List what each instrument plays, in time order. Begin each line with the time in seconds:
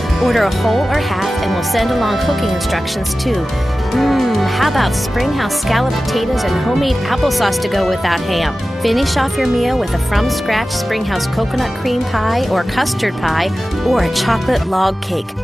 Already playing: trombone section G3 B3 D4, trumpet section B3 F#4 G4 D5
0.08 upright bass E2, steel-string acoustic guitar E3 G3 D4 F#4, trombone section G3 D4 E4 B4, kick, crash
0.37 ride
0.49 upright bass F#2, steel-string acoustic guitar E3 G3 D4, trombone section B3 D4 G4, trumpet section D4 G4 F#5, kick, hi-hat pedal, ride
0.53 trombone section F#3 D4 E4 A4, steel-string acoustic guitar F#4, trumpet section B4
0.92 upright bass G2, steel-string acoustic guitar E3 G3 D4, trombone section B3 D4 F#4, trumpet section D4 G4 B4 F#5, kick, ride
0.97 steel-string acoustic guitar F#4
1.21 trombone section B3 D4 G4, trumpet section D4 B4 F#5 G5, muted upright bass stroke, snare, ride
1.36 upright bass F#2, steel-string acoustic guitar E3 G3 D4 F#4, hi-hat pedal
1.64 ride
1.77 steel-string acoustic guitar A2 G3 C4, upright bass A2, trombone section G3 C4 E4, trumpet section C4 G4 A4 E5, kick, ride
1.81 steel-string acoustic guitar E4
2.21 upright bass E2, steel-string acoustic guitar A2 G3 C4 E4, kick, hi-hat pedal, ride
2.49 ride
2.63 upright bass D2, steel-string acoustic guitar D3 A3, trombone section F#3 C4 D4 A4, kick, ride
2.67 steel-string acoustic guitar C4 F#4
3.06 upright bass C2, steel-string acoustic guitar D3 A3 C4 F#4, kick, hi-hat pedal, ride
3.29 trumpet section C#5
3.34 trombone section F#3 B3 D4, trumpet section B3 F#4 A4 D5, ride
3.48 upright bass B1, steel-string acoustic guitar G3 B3 F#4 A4, kick, ride
3.77 trombone section G3 B3 F#4 A4
3.91 upright bass A1, steel-string acoustic guitar G3 B3 F#4 A4, trombone section B3 D4 F#4, trumpet section D4 A4 B4 F#5, kick, hi-hat pedal, ride
4.19 muted upright bass stroke, snare, ride
4.33 upright bass G1, steel-string acoustic guitar G3 B3 F#4 A4, trombone section B3 D4 F#4, trumpet section D4 A4 B4 F#5, kick, ride
4.61 trombone section D3 F#3 B3, trumpet section A3 D4 F#4 B4, snare, ride
4.76 upright bass B1, steel-string acoustic guitar G3 B3 F#4 A4, hi-hat pedal
4.91 upright bass G1
5.03 upright bass F#1, trombone section E3 G3 C4, trumpet section A3 E4 G4 C5, ride
5.20 upright bass A1, steel-string acoustic guitar A2 G3 C4 E4, kick, ride
5.47 trumpet section B3 E4 G4 D5, trombone section D4, muted upright bass stroke
5.61 upright bass C2, steel-string acoustic guitar A2 G3 C4 E4, trombone section G3 C4 E4, trumpet section C4 G4 A4 E5, kick, hi-hat pedal, ride
5.90 trombone section C3 E3 A3, trumpet section G4 C5 E5 A5, snare, ride
6.05 upright bass D2, steel-string acoustic guitar D3 A3 C4 F#4, trombone section F#3 A3 C4 D4 A4, trumpet section C4 F#4 A4 D5, kick, ride
6.33 trombone section A3 C4 F#4, trumpet section D4 A4 C5 F#5, kick
6.47 upright bass E2, steel-string acoustic guitar D3 A3 C4 F#4, saxophone section F#4, hi-hat pedal
6.62 high tom
6.76 saxophone section A4, high tom
6.90 upright bass G2, steel-string acoustic guitar G3 B3 F#4 A4, saxophone section B4, kick, crash
7.18 saxophone section B4, kick, crash
7.31 upright bass A2, steel-string acoustic guitar G3 B3 F#4 A4, trumpet section G4 A4 B4 F#5, hi-hat pedal
7.60 ride
7.74 upright bass F#2, steel-string acoustic guitar G3 B3 F#4 A4, saxophone section E5, kick, ride
8.16 upright bass E2, steel-string acoustic guitar G3 B3 F#4 A4, grand piano A3 D4 F#4 G4 B4, saxophone section D5, kick, hi-hat pedal, ride
8.45 muted upright bass stroke, kick, ride
8.59 upright bass F2, steel-string acoustic guitar F3 C4 D#4 G#4, saxophone section C5, kick, ride
8.88 saxophone section A#4, ride
9.01 upright bass D#2, steel-string acoustic guitar F3 C4 D#4 G#4, trumpet section G#4 C5 D#5 F5, kick, hi-hat pedal, ride
9.29 saxophone section G#4, ride
9.44 upright bass A#1, steel-string acoustic guitar A#2 G#3 B3 D4, kick, snare, ride
9.73 kick
9.87 upright bass B1, steel-string acoustic guitar A#2 G#3 B3 D4, saxophone section A#4, kick, hi-hat pedal, ride
10.15 grand piano G3 C4 D#4 F4 A#4, saxophone section D5, kick, crash
10.30 upright bass D#2, steel-string acoustic guitar D#3 C4 F4 G4, grand piano G3 C4 D#4 F4 A#4
10.58 saxophone section C5
10.72 upright bass D2, steel-string acoustic guitar D#3 C4 F4 G4, trumpet section G4 C5 D#5 F5, kick, hi-hat pedal, ride
11.01 ride
11.14 upright bass C2, steel-string acoustic guitar D#3 C4 F4 G4, saxophone section A#4, kick, ride
11.43 saxophone section G4, kick
11.57 upright bass D#2, steel-string acoustic guitar D#3 C4 F4 G4, trumpet section G4 C5 D#5 G5, saxophone section A4, kick, hi-hat pedal, ride
11.86 saxophone section B4, ride
12.01 upright bass F#2, steel-string acoustic guitar F#3 C4 E4 A4, trumpet section A4 C5 E5 F#5, kick, ride
12.29 snare
12.43 upright bass A2, steel-string acoustic guitar F#3 C4 E4 A4, kick, hi-hat pedal, ride
12.71 grand piano A3 B3 D#4 F#4 A4, ride
12.86 steel-string acoustic guitar B2 A3 D#4 F#4, upright bass B2, kick, ride
13.14 grand piano A3 B3 D#4 F#4 A4
13.28 upright bass F#2, steel-string acoustic guitar B2 A3 D#4 F#4, saxophone section F#4, kick, hi-hat pedal, ride
13.56 trumpet section G4 D5 E5 A5, saxophone section A4, ride
13.71 upright bass E2, steel-string acoustic guitar E3 G3 D4 F#4, grand piano G3 B3 D4 E4 F#4, saxophone section B4, kick, ride
13.99 saxophone section B4, kick, crash
14.13 upright bass C2, steel-string acoustic guitar E3 G3 D4 F#4, trumpet section G4 D5 E5 F#5, hi-hat pedal
14.42 ride
14.56 upright bass D2, steel-string acoustic guitar E3 G3 D4 F#4, saxophone section E5, kick, ride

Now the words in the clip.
Order a whole or half, and we'll send along cooking instructions too. Mmm, how about Springhouse scallop potatoes and homemade applesauce to go with that ham? Finish off your meal with a from scratch Springhouse coconut cream pie or custard pie or a chocolate log cake.